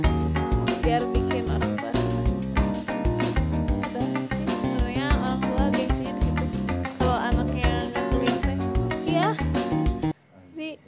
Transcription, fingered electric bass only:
\new Staff \with { instrumentName = "Fingered electric bass" } { \clef bass \time 4/4 \key ees \major \tempo 4 = 95 ees,8. bes,,16 r16 ees16 r16 ges,8 ees,16 aes,16 r16 bes,,8 c,8 | c,16 r8 bes,8 ees,8 g,16 r16 c8 c,16 r16 c16 r16 c16 | c,8. g,16 r16 c16 r16 ees,8 c,16 f,16 r16 ees,16 r16 d,8 | ees,16 r8 c8 ges,8 bes,,16 r16 ees8 ees,16 r16 ees16 r16 ees16 | }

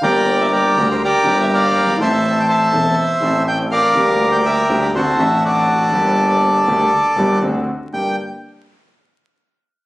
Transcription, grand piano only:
\new Staff \with { instrumentName = "Grand piano" } { \clef bass \time 4/4 \key g \dorian \tempo 4 = 122 << { <g,, g, d g bes g'>4. <d, d g bes g'>8 r8 <g,, g, d g bes g'>4. | <a,, a, e a c' a'>4. <e,, e, e a c' a'>8 r8 <a,, a, e a c' a'>4. | <d, d g bes g'>4. <d, d g bes g'>8 <d, d a c' fis'>8 <a,, a, d a c' fis'>4. | <g,, g, d g bes g'>4. <d, d g bes g'>8 r8 <g,, g, d g bes g'>8 <d, d a c' fis'>8 r8 |
<g, bes d' g'>8 r2. r8 | } \\ { r2. r8 r32 fis,,32 g,,32 aes,,32 | r1 | r1 | r1 |
r1 | } >> }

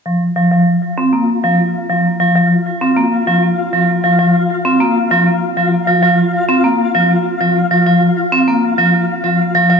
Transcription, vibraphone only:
\new Staff \with { instrumentName = "Vibraphone" } { \clef bass \time 4/4 \key bes \dorian \tempo 4 = 98 f16 r16 f16 f16 r8 c'16 bes16 r16 f16 r8 f16 r16 f16 f16 | r8 c'16 bes16 r16 f16 r8 f16 r16 f16 f16 r8 c'16 bes16 | r16 f16 r8 f16 r16 f16 f16 r8 c'16 bes16 r16 f16 r8 | f16 r16 f16 f16 r8 c'16 bes16 r16 f16 r8 f16 r16 f16 f16 | }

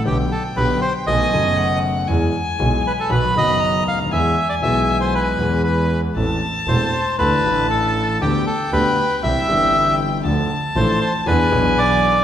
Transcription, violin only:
\new Staff \with { instrumentName = "Violin" } { \time 4/4 \key e \phrygian \tempo 4 = 118 g''2 gis''4 fis''4 | gis''2 b''4 bes''4 | gis''2.~ gis''8 r8 | a''2 a''2 |
g''2 g''2 | a''2 gis''2 | }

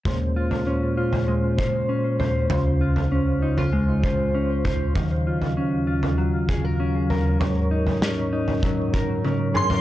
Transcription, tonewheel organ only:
<<
  \new Staff \with { instrumentName = "Tonewheel organ" } { \time 4/4 \key bes \minor \tempo 4 = 98 <bes, des' c''>1 | <des, f' c''>1 | <ees, ges f''>1 | <aes, bes' des''>1 | }
  \new Staff \with { instrumentName = "Tonewheel organ" } { \clef bass \time 4/4 \key bes \minor aes1 | des1~ | des1 | ges1 | }
>>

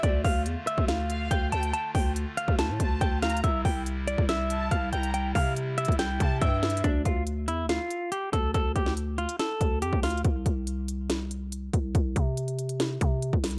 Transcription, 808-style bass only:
\new Staff \with { instrumentName = "808-style bass" } { \clef bass \time 4/4 \key d \minor \tempo 4 = 141 d,8 d,8 e,16 r8 d,4~ d,16 d,8 d,8 | r8 d,8. r8 d,8 a,16 d,8 d,4 | c,8 c,4~ c,16 c,4~ c,16 c,8 c,8~ | c,8 c4~ c16 c,8. c8 g,4 |
d,8 d,4 e,16. d,16. r4 r16 d,8 | d,8 d,4~ d,16 r8. d,8 f,16 d,8. | c,8 c,2. c,8 | c,8 c2 c8. c,8. | }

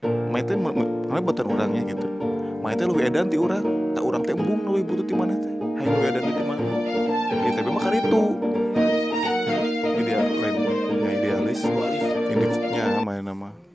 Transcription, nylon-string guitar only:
\new Staff \with { instrumentName = "Nylon-string guitar" } { \time 6/8 \key bes \major \tempo 4. = 83 <bes, d f bes d' bes'>4 <f bes d' bes'>8 <bes, d f bes d' bes'>4 <f bes d' bes'>8 | <g, d g bes d' bes'>4 <g bes d' bes'>8 <g, d g bes d' bes'>4 <g bes d' bes'>8 | <ees ges bes ees' bes'>4 <ges bes ees' bes'>8 <ees ges bes ees' bes'>4 <bes ees' bes'>8 | <aes bes ees' aes'>4 <aes bes ees' aes'>8 <aes bes ees' aes'>4 <bes ees' aes'>8 |
<bes, d f bes d' bes'>16 <f bes d' bes'>8 <f bes d' bes'>16 <f bes d' bes'>8 <bes, d f bes d' bes'>16 <f bes d' bes'>8 <f bes d' bes'>16 <f bes d' bes'>8 | <g, d g bes d' bes'>16 <g bes d' bes'>8 <g bes d' bes'>16 <g bes d' bes'>8 <g, d g bes d' bes'>16 <g bes d' bes'>8 <g bes d' bes'>16 <g bes d' bes'>8 | <ees ges bes ees' bes'>16 <bes ees' bes'>8 <bes ees' bes'>16 <ges bes ees' bes'>8 <ees ges bes ees' bes'>16 <bes ees' bes'>8 <bes ees' bes'>16 <ges bes ees' bes'>8 | <aes bes ees' bes'>16 <bes ees' bes'>8 <bes ees' bes'>16 <aes bes ees' bes'>8 <aes bes ees' bes'>16 <bes ees' bes'>8 <bes ees' bes'>16 <aes bes ees' bes'>8 |
<bes, d f bes d' bes'>16 <f bes d' bes'>8 <f bes d' bes'>16 <f bes d' bes'>8 <bes, d f bes d' bes'>16 <f bes d' bes'>8 <f bes d' bes'>16 <f bes d' bes'>8 | }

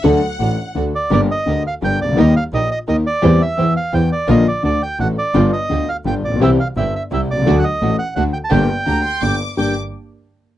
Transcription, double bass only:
\new Staff \with { instrumentName = "Double bass" } { \clef bass \time 3/4 \key d \mixolydian \tempo 4 = 170 d,8 r8 a,,8 r8 d,8 r8 | \key g \minor g,,8 r8 d,8 r8 g,,8 cis,8 | ees,8 r8 bes,,8 r8 ees,8 r8 | e,8 r8 e,8 r8 e,8 r8 |
bes,,8 r8 d,8 r8 a,,8 r8 | g,,8 r8 d,8 r8 g,,8 bes,,8 | c,8 r8 g,,8 r8 c,8 c,8 | d,8 r8 a,,8 r8 d,8 r8 |
g,,8 r8 d,8 r8 g,,8 r8 | g,,8 r2 r8 | }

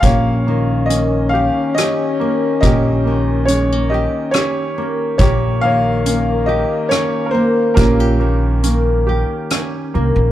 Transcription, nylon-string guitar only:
\new Staff \with { instrumentName = "Nylon-string guitar" } { \time 3/4 \key ees \mixolydian \tempo 4 = 70 << { g'4 bes8 g'8 des'8 bes8 | g'4 aes16 bes16 g'8 des'8 bes8 | g'4 bes8 g'8 des'8 bes8 | f'16 g'8. bes8 g'8 des'8 bes8 | } \\ { bes,8 ees2~ ees8 | bes,8 ees2~ ees8 | bes,8 ees2~ ees8 | bes,8 ees2~ ees8 | } >> }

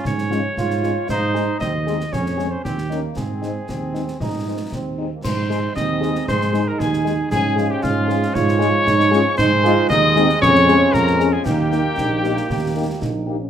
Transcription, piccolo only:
\new Staff \with { instrumentName = "Piccolo" } { \time 2/4 \key aes \major \tempo 4 = 116 r2 | r2 | r2 | r2 |
r2 | c'''4 ees'''4 | c'''8. bes''16 aes''4 | aes''8. g''16 f''4 |
des'''2 | c'''4 ees'''4 | des'''4 bes''8. aes''16 | g''2~ |
g''4. r8 | }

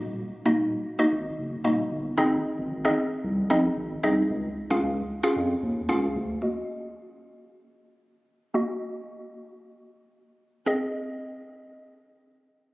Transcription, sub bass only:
\new Staff \with { instrumentName = "Sub bass" } { \clef bass \time 4/4 \key ees \dorian \tempo 4 = 113 ees,,8 r16 ees,,16 ees,,8 r8 aes,,8 ges,,8 ees,,8 g,,8 | aes,,8 r16 aes,,16 aes,,8 r8 c,8 bes,,8 aes,,8 c,8 | des,8 r16 des,16 des,8 r8 f,8 ees,8 des,8 d,8 | r1 |
r1 | r1 | }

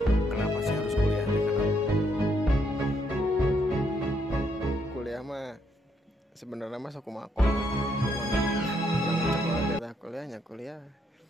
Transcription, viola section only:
\new Staff \with { instrumentName = "Viola section" } { \time 4/4 \key cis \dorian \tempo 4 = 98 <gis' b'>8 <gis' b'>8 <gis' b'>8 <gis' b'>8 <gis' b'>8 <gis' b'>8 <gis' b'>8 <gis' b'>8 | <gis' cis''>8 <gis' cis''>8 <gis' cis''>8 <gis' cis''>8 <gis' cis''>8 <gis' cis''>8 <gis' cis''>8 <gis' cis''>8 | r1 | <gis e'>8 <gis dis'>8 <gis e'>8 <gis e'>8 r4 <gis e'>8 <gis dis'>8 | }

